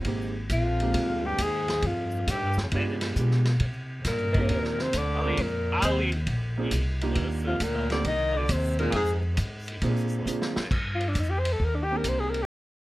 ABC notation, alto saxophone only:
X:1
M:4/4
L:1/16
Q:"Swing" 1/4=135
K:Eb
V:1 name="Alto saxophone"
z4 F6 G2 A4 | F4 G2 z8 z2 | z4 B6 c2 d4 | B4 c2 z8 z2 |
z2 F2 B2 d2 e2 d2 c2 B2 | A2 z12 z2 | [K:Cm] z2 F D E G c =A B D G B c _A B z |]